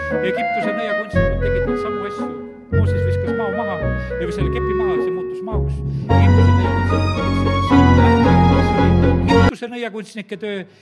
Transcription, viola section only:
0.13 0.51 B3 medium
0.64 1.03 B3 medium
1.68 2.07 B3 medium
2.21 2.60 B3 medium
3.27 3.67 A#3 medium
3.81 4.23 G#3 medium
4.96 5.39 A#3 medium
5.53 5.95 G#3 soft
6.09 6.18 C#4 medium
6.09 6.17 A#4 medium
6.37 6.45 C#4 medium
6.37 6.45 A#4 soft
6.63 6.71 C#4 medium
6.63 6.71 A#4 medium
6.91 6.99 C#4 medium
6.91 6.99 A#4 medium
7.17 7.25 C#4 medium
7.17 7.26 A#4 medium
7.45 7.53 C#4 medium
7.45 7.53 A#4 medium
7.71 7.79 C#4 medium
7.71 7.79 B4 medium
7.97 8.06 C#4 medium
7.97 8.05 B4 medium
8.24 8.32 C#4 medium
8.24 8.32 B4 medium
8.51 8.59 C#4 medium
8.51 8.60 B4 medium
8.77 8.85 C#4 medium
8.77 8.86 B4 medium
9.02 9.11 C#4 medium
9.02 9.10 B4 medium
9.29 9.49 C#4 medium
9.29 9.49 A#4 medium

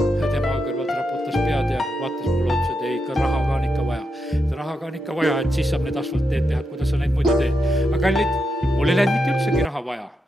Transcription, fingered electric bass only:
0.00 0.57 G1 medium
1.35 1.73 A1 medium
2.26 2.64 F1 medium
3.17 3.93 C2 medium
4.32 4.50 D2 medium
5.44 5.82 C2 medium
5.90 muted fingered electric bass stroke soft
6.15 6.32 C2 medium
6.36 6.55 D2 medium
6.81 7.01 C2 medium
7.06 7.23 C2 medium
7.27 8.37 C2 loud
8.63 8.83 C2 medium
8.87 9.56 C3 medium
9.54 9.65 C2 medium

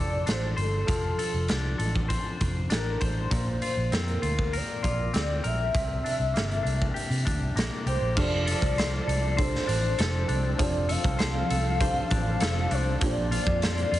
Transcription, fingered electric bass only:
0.00 0.22 F1 medium
0.28 0.52 A1 medium
0.57 0.82 G1 medium
0.89 1.13 F1 medium
1.34 1.46 F1 medium
1.50 1.74 C2 medium
1.79 2.16 A1 medium
2.41 2.65 F1 loud
2.70 2.95 A1 medium
3.01 3.26 A1 medium
3.31 3.56 A#1 medium
3.77 3.89 A#1 medium
3.91 4.16 F2 medium
4.22 4.59 D2 medium
4.84 5.08 A#1 medium
5.14 5.38 D2 medium
5.44 5.69 A#1 medium
5.75 5.99 C2 medium
6.20 6.32 C2 medium
6.35 6.59 G1 medium
6.65 6.89 C2 medium
7.10 7.22 C3 medium
7.27 7.39 D2 medium
7.40 7.53 C2 medium
7.55 7.68 A#1 medium
7.86 7.98 C2 medium
8.01 8.14 A#1 medium
8.17 8.53 F1 medium
8.62 8.99 C2 medium
9.07 9.56 C2 medium
9.69 9.93 A1 loud
9.99 10.23 F1 medium
10.29 10.53 C2 medium
10.59 10.96 F1 loud
11.04 11.41 C2 medium
11.50 11.99 C2 medium
12.11 12.35 A1 loud
12.41 12.65 F1 medium
12.71 12.95 C2 medium
13.01 13.38 A#1 loud
13.47 13.83 F2 loud
13.92 13.99 F2 medium

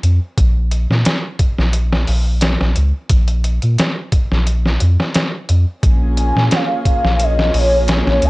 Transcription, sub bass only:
0.03 0.19 F2 medium
0.38 0.87 A#1 medium
0.89 1.04 A#2 medium
1.58 2.05 A#1 medium
2.08 2.57 A#1 medium
2.61 2.75 A#1 medium
2.77 2.92 C#2 loud
3.10 3.59 A#1 medium
3.63 3.77 A#2 medium
4.31 4.78 A#1 medium
4.81 4.97 F2 medium
5.49 5.65 F2 medium
5.83 6.32 A#1 loud
6.36 6.50 A#2 medium
7.04 7.51 A#1 medium
7.54 8.02 A#1 medium
8.06 8.20 A#1 medium
8.22 8.30 C#2 loud

